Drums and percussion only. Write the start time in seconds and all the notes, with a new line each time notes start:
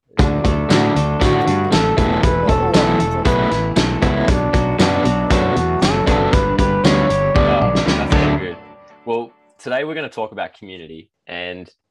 0.19 kick, closed hi-hat
0.45 kick, closed hi-hat
0.70 snare, closed hi-hat, tambourine
0.96 closed hi-hat
1.21 kick, closed hi-hat
1.47 closed hi-hat
1.72 snare, closed hi-hat, tambourine
1.98 kick, closed hi-hat
2.23 kick, closed hi-hat
2.49 kick, closed hi-hat
2.74 snare, closed hi-hat, tambourine
3.00 closed hi-hat
3.25 kick, closed hi-hat
3.51 snare, closed hi-hat
3.76 snare, closed hi-hat, tambourine
4.02 kick, closed hi-hat
4.28 kick, closed hi-hat
4.54 kick, closed hi-hat
4.79 snare, closed hi-hat, tambourine
5.05 closed hi-hat
5.30 kick, closed hi-hat
5.56 closed hi-hat
5.82 snare, closed hi-hat, tambourine
6.07 kick, closed hi-hat
6.33 kick, closed hi-hat
6.59 kick, closed hi-hat
6.84 snare, closed hi-hat, tambourine
7.10 closed hi-hat
7.36 kick, high tom
7.61 mid tom
7.75 snare
7.87 snare
8.12 kick, crash